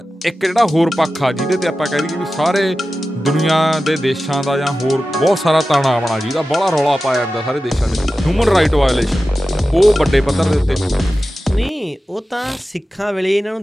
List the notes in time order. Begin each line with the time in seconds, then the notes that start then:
Already playing: F#3 A3 C#4 B4
0.21 F#3 A3 C#4 G#4, closed hi-hat, riser
0.45 open hi-hat
0.58 closed hi-hat
0.68 closed hi-hat
0.92 open hi-hat, high woodblock
1.05 closed hi-hat
1.15 closed hi-hat
1.39 A3 F#4 G#4 C#5, open hi-hat
1.52 closed hi-hat
1.62 closed hi-hat
1.86 open hi-hat
1.99 closed hi-hat, high woodblock
2.09 closed hi-hat
2.32 open hi-hat
2.46 closed hi-hat
2.56 closed hi-hat
2.79 open hi-hat, high woodblock
2.93 closed hi-hat
3.03 closed hi-hat
3.26 A3 F#4 G#4 C#5, open hi-hat
3.39 closed hi-hat
3.49 closed hi-hat
3.73 open hi-hat
3.86 closed hi-hat, high woodblock
3.96 F#4, closed hi-hat
4.20 open hi-hat
4.33 closed hi-hat
4.43 closed hi-hat
4.67 open hi-hat, high woodblock
4.80 closed hi-hat
4.90 closed hi-hat
5.13 A3 F#4 G#4 C#5, open hi-hat
5.27 closed hi-hat
5.37 closed hi-hat
5.60 open hi-hat
5.74 closed hi-hat, high woodblock
5.84 closed hi-hat
6.07 open hi-hat
6.21 closed hi-hat
6.31 closed hi-hat
6.54 open hi-hat, high woodblock
6.68 closed hi-hat
6.78 closed hi-hat, swell
7.01 open hi-hat
7.14 A3 F#4 G#4 C#5, closed hi-hat
7.71 F#1, kick, closed hi-hat, crash, tambourine, sub drop
7.95 open hi-hat, tambourine
8.08 A1, closed hi-hat, tambourine, high woodblock
8.18 kick, snare, closed hi-hat, tambourine
8.32 F#2
8.42 open hi-hat, tambourine
8.55 closed hi-hat, tambourine
8.65 A1, kick, closed hi-hat
8.89 open hi-hat, tambourine
9.02 F#1, closed hi-hat, tambourine
9.11 kick, snare, closed hi-hat, tambourine
9.25 F#1
9.35 open hi-hat, tambourine
9.49 closed hi-hat, tambourine
9.59 kick, closed hi-hat, tambourine
9.72 G#1
9.82 open hi-hat, tambourine
9.96 closed hi-hat, tambourine, high woodblock
10.06 F#1, kick, snare, closed hi-hat, tambourine
10.29 F#2, open hi-hat, tambourine
10.43 closed hi-hat, tambourine
10.53 kick, closed hi-hat, tambourine
10.66 F#2
10.76 open hi-hat, tambourine
10.89 F#1, closed hi-hat, tambourine
11.00 kick, snare, closed hi-hat
11.23 open hi-hat, tambourine
11.36 closed hi-hat, tambourine
11.46 F#1, kick, closed hi-hat, tambourine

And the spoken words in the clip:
ਇੱਕ ਜਿਹੜਾ ਹੋਰ ਪੱਖ ਆ ਜਿਹਦੇ ਤੇ ਆਪਾਂ ਕਹਿ ਦਈਏ ਵੀ ਸਾਰੇ ਦੁਨੀਆ ਦੇ ਦੇਸ਼ਾਂ ਦਾ ਜਾਂ ਹੋਰ ਬਹੁਤ ਸਾਰਾ ਤਾਣਾ ਆਵਣਾ ਜਿਹਦਾ ਬੜਾ ਰੌਲਾ ਪਾਇਆ ਜਾਂਦਾ ਸਾਰੇ ਦੇਸ਼ਾਂ 'ਚ। ਹਿਊਮਨ ਰਾਈਟ ਵਾਇਓਲੇਸ਼ਨ ਉਹ ਵੱਡੇ ਪੱਧਰ ਦੇ ਉੱਤੇ ਹੋ ਰਹੀ ਹੈ। ਨਹੀਂ ਉਹ ਤਾਂ ਸਿੱਖਾਂ ਵੇਲੇ ਇਹਨਾਂ ਨੂੰ